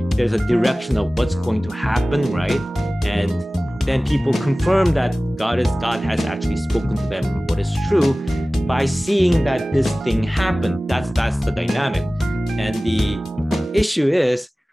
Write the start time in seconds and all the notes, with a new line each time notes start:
Already playing: F3 A#3 D#4 G4 C5
0.00 F2
0.11 G#2, kick, closed hi-hat
0.38 F5, kick, closed hi-hat
0.51 F3
0.64 F3 A#3 D#4 G#4, snare, closed hi-hat
0.90 D#2 D#5, kick, closed hi-hat
1.17 F3 A#3 D#4 A#4, kick, closed hi-hat
1.31 F2
1.43 closed hi-hat
1.70 muted fretless electric bass stroke, closed hi-hat
1.83 C2
1.96 A#1 F3 A#3 D#4 G#4, kick, closed hi-hat
2.23 muted fretless electric bass stroke, snare, closed hi-hat
2.35 G#1
2.49 F3 A#3 D#4 A#4, snare, closed hi-hat
2.76 G#1 F5, kick, snare, closed hi-hat
3.02 F3 A#3 D#4 G#4, kick, closed hi-hat
3.15 F2
3.28 D#5, closed hi-hat
3.54 F2 F5, closed hi-hat
3.68 A#1
3.80 C#2, kick, closed hi-hat
4.07 A#5, kick, snare, closed hi-hat
4.20 A#2
4.33 F3 A#3 D#4 F4, snare, closed hi-hat
4.59 G#1 G#5, kick, snare, closed hi-hat
4.85 F3 A#3 D#4 A#4, kick, closed hi-hat
4.99 A#1
5.12 closed hi-hat
5.38 muted fretless electric bass stroke, closed hi-hat
5.52 F2
5.64 F1 F3 A#3 D#4 G#4, kick, closed hi-hat
5.91 muted fretless electric bass stroke, snare, closed hi-hat
6.04 D#2
6.17 F3 A#3 D#4 G#4, snare, closed hi-hat
6.44 D#2 F5, kick, closed hi-hat
6.70 F3 A#3 D#4 G#4, kick, snare, closed hi-hat
6.84 C2
6.96 D#5, snare, closed hi-hat
7.22 C2 F5, closed hi-hat
7.36 F1
7.49 G#1, kick, closed hi-hat
7.75 G#5, kick, closed hi-hat
7.87 F2
8.01 F3 A#3 D#4 G4, snare, closed hi-hat
8.27 D#2 F5, kick, snare, closed hi-hat
8.54 F3 A#3 D#4 G#4, kick, closed hi-hat
8.67 F1
8.80 closed hi-hat
9.06 muted fretless electric bass stroke, snare, closed hi-hat
9.19 F2
9.32 A#1 F3 A#3 D#4 G#4 A#5, kick, closed hi-hat
9.48 G#5
9.58 G5, muted fretless electric bass stroke, closed hi-hat
9.72 G#1 D#5
9.84 F3 A#3 D#4 G#4 C#5, snare, closed hi-hat
10.01 F5
10.10 G#1, kick, closed hi-hat
10.37 F3 A#3 D#4 F4, kick, closed hi-hat
10.51 F2
10.63 closed hi-hat
10.89 F2, closed hi-hat
11.04 A#1
11.16 C#2, kick, closed hi-hat
11.42 F5, kick, closed hi-hat
11.56 A#2
11.68 F3 A#3 D#4 G#4 G#5, snare, closed hi-hat
11.94 G#1 D#5, kick, closed hi-hat
12.20 F3 A#3 D#4 F4 F5, kick, closed hi-hat
12.35 A#1
12.47 G5, snare, closed hi-hat
12.73 muted fretless electric bass stroke, snare, closed hi-hat
12.87 F2
12.99 F1 F3 A#3 D#4 G#4, kick, closed hi-hat
13.25 muted fretless electric bass stroke, closed hi-hat
13.38 D#2
13.51 F3 A#3 D#4 A#4, snare, closed hi-hat
13.77 D#2, kick, closed hi-hat